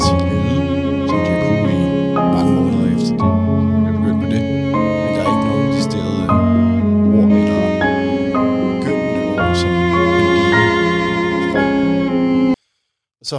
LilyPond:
<<
  \new Staff \with { instrumentName = "Cello" } { \time 3/4 \key des \major \tempo 4 = 58 des'4 ees'8 des'8 c'8 bes8 | a4 des'8 ees'8 des'8 a8 | bes8 aes8 ees'8 des'8 c'8 ees'8 | f'2 des'8 c'8 | }
  \new Staff \with { instrumentName = "Grand piano" } { \time 3/4 \key des \major <des'' aes'' des'''>4 <c'' c'''>4 <ees'' aes'' ees'''>4 | <des'' a'' des'''>4. <c'' c'''>8 <des'' a'' des'''>4 | <ees'' c''' ees'''>4. <aes'' aes'''>8 <ees'' c''' ees'''>8 r8 | <f'' des''' f'''>8 <des'' des'''>8 <bes'' f''' bes'''>4 <aes'' f''' aes'''>4 | }
  \new Staff \with { instrumentName = "Grand piano" } { \clef bass \time 3/4 \key des \major f,16 des16 f16 aes16 f16 des16 f16 aes16 f16 des16 f16 aes16 | ges,16 des16 a16 des'16 a16 des16 a16 des'16 a16 des16 a16 des'16 | ges,16 ges16 aes16 c'16 aes16 ges16 aes16 c'16 aes16 ges16 aes16 c'16 | f,16 f16 aes16 des'16 aes16 f16 aes16 des'16 aes16 f16 aes16 des'16 | }
>>